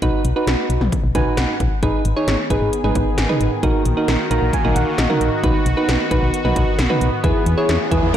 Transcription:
0.02 fm bass B1, synth keys D#4 F#4 B4, kick, closed hi-hat
0.25 fm bass B1, closed hi-hat
0.36 synth keys D#4 F#4 B4
0.47 fm bass B1, snare, closed hi-hat
0.70 fm bass B1, closed hi-hat
0.81 fm bass B1, mid tom
0.92 kick, closed hi-hat
1.04 fm bass B1
1.15 fm bass B1, synth keys D#4 F#4 B4 G#5, kick, closed hi-hat, mid tom
1.37 fm bass B1, synth keys F#5, snare, closed hi-hat
1.60 fm bass B1, kick, closed hi-hat
1.83 fm bass G#1, analog synth pad D#3 B3 G#4, synth keys D#4 G#4 B4, kick, closed hi-hat
2.05 fm bass G#1, closed hi-hat
2.17 synth keys D#4 G#4 C#5
2.28 fm bass G#1, snare, closed hi-hat
2.50 fm bass G#1, synth keys D#4 G#4 B4, kick, closed hi-hat
2.62 fm bass G#1
2.73 closed hi-hat
2.84 fm bass G#1, synth keys D#4 G#4 B4, mid tom
2.95 fm bass G#1, kick, closed hi-hat
3.18 fm bass G#1, snare, closed hi-hat
3.29 synth keys D#4 G#4 B4, mid tom
3.41 fm bass G#1, closed hi-hat
3.63 fm bass A#1, analog synth pad A#3 F#4, synth keys D#4 F#4 A#4, kick, closed hi-hat
3.85 fm bass A#1, closed hi-hat
3.97 synth keys D#4 F#4 A#4
4.08 fm bass A#1, snare, closed hi-hat
4.31 fm bass A#1, synth keys D#4 F#4 A#4 A#5, closed hi-hat
4.42 fm bass A#1
4.53 synth keys G#5, kick, closed hi-hat
4.65 fm bass A#1, synth keys D#4 F#4 A#4, mid tom
4.76 fm bass A#1, synth keys F#5, closed hi-hat
4.98 fm bass A#1, synth keys D#5, snare, closed hi-hat
5.10 synth keys D#4 F#4 A#4, mid tom
5.21 fm bass A#1, closed hi-hat
5.44 fm bass B1, analog synth pad B3, synth keys D#4 F#4 B4, kick, closed hi-hat
5.66 fm bass B1, closed hi-hat
5.77 synth keys D#4 F#4 B4
5.89 fm bass B1, snare, closed hi-hat
6.11 fm bass B1, synth keys D#4 F#4 B4, kick, closed hi-hat
6.22 fm bass B1
6.34 closed hi-hat
6.45 fm bass B1, synth keys D#4 F#4 B4, mid tom
6.56 fm bass B1, kick, closed hi-hat
6.79 fm bass B1, snare, closed hi-hat
6.90 synth keys D#4 F#4 B4, mid tom
7.01 fm bass B1, closed hi-hat
7.24 fm bass E2, analog synth pad E3 G#4, synth keys E4 G#4 B4, kick, closed hi-hat, riser
7.46 fm bass E2, closed hi-hat
7.58 synth keys E4 G#4 C#5
7.69 fm bass E2, snare, closed hi-hat
7.91 fm bass E2, synth keys E4 G#4 B4, kick, closed hi-hat
8.03 fm bass E2

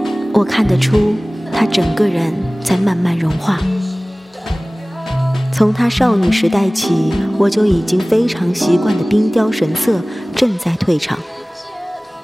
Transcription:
Already playing: tine electric piano A3 C4 D4 E4 G4
0.05 brush sweep, snare
0.64 upright bass C3
0.93 upright bass E3, snare
1.52 tine electric piano A3 B3 D4 G4 F5, snare
1.81 upright bass D3, brush sweep, snare
2.42 upright bass B2
2.69 snare
3.30 upright bass D3, snare
3.58 upright bass F#3, brush sweep, snare
4.46 upright bass E3, snare
5.06 upright bass C3, snare
5.34 brush sweep, snare
5.96 upright bass F#3
6.23 snare
6.27 upright bass A3
6.82 tine electric piano A3 B3 C4 E4 G4, snare
7.11 upright bass G3, brush sweep, snare
7.70 upright bass E3
7.99 snare
8.60 tine electric piano G#3 C4 D4 D#4 F#4
8.88 brush sweep, snare
9.75 snare

